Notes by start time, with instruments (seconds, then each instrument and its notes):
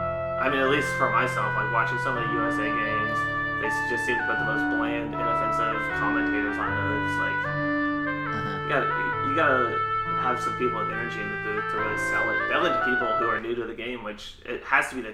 Already playing: harp F2, oboe E5
0.48 oboe D5
0.66 harp C3, oboe C5
1.41 oboe B4
2.14 harp D2, oboe D5
2.88 harp A2
3.64 oboe A5
4.19 oboe F#5
4.37 harp D2
5.13 harp E4 B4, oboe E5
5.72 oboe C5
5.90 harp D2 G4 A4, oboe F#4
6.48 oboe G4
6.66 harp G2, oboe B4
7.44 harp D3, oboe D5
8.06 oboe C5
8.26 oboe A4
8.91 oboe B4
9.12 harp A2, oboe A4
10.05 harp E3
10.92 oboe G4
11.58 oboe A4
11.77 harp A1 A2, oboe C5
12.40 oboe D5
12.60 harp G4 A4, oboe E5
12.81 oboe F#5
13.01 oboe E5
13.21 oboe D5